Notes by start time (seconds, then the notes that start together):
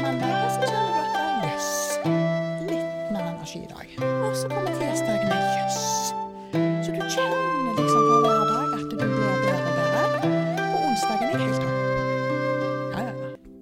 Already playing: C3 E5
0.05 E4
0.12 E4
0.20 G3 G4 G5
0.62 C5
0.68 A4 A5
1.14 G4 G5
1.40 D4 E5
1.44 D5
1.90 D4
2.02 E3 E4 G5
2.08 E5
2.68 E4 E5
3.19 D4
3.98 C3 C4
4.02 C5
4.50 D4 D5
4.66 E4 E5
4.73 D5
4.80 E4 E5
5.26 G3
5.31 G4 G5
5.76 A4
5.80 A5
6.53 E3 E4
6.57 E5
7.00 G4 G5
7.17 C5 C6
7.26 A5
7.31 C5 C6
7.77 D3 D5
7.82 D6
8.24 E5
8.28 E6
8.97 C3 D5
9.01 C4
9.06 C5
9.48 D4 D5
9.53 D4
9.58 D4
9.68 D4
9.78 D4
9.85 D4
9.93 D4
9.99 D4
10.05 D4
10.14 D4
10.19 E3 G5
10.23 E4
10.28 E5
10.57 G4 G5
11.03 G4
11.22 E5
11.33 C3 C4
11.38 C5
11.67 G3
11.98 C4
12.29 D4
12.61 G4